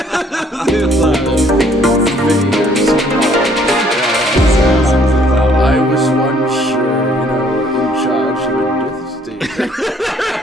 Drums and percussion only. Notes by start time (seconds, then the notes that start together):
0.68 kick, clap, closed hi-hat
0.80 closed hi-hat
0.91 open hi-hat
1.03 closed hi-hat
1.14 kick, clap, closed hi-hat
1.26 closed hi-hat
1.37 open hi-hat
1.49 closed hi-hat
1.60 kick, clap, closed hi-hat
1.72 closed hi-hat
1.84 open hi-hat
1.95 closed hi-hat
2.07 kick, clap, closed hi-hat
2.18 closed hi-hat
2.30 open hi-hat
2.41 closed hi-hat
2.53 kick, clap, closed hi-hat
2.64 closed hi-hat
2.76 clap, open hi-hat
2.87 closed hi-hat
2.99 kick, clap, closed hi-hat
3.10 closed hi-hat
3.22 clap, open hi-hat
3.34 closed hi-hat
3.45 kick, clap, closed hi-hat
3.57 clap, closed hi-hat
3.68 clap, open hi-hat
3.80 clap, closed hi-hat
3.91 kick, clap, closed hi-hat
3.97 clap
4.03 clap, closed hi-hat
4.09 clap
4.14 clap, open hi-hat
4.20 clap
4.26 clap, open hi-hat
4.32 clap
4.37 kick, crash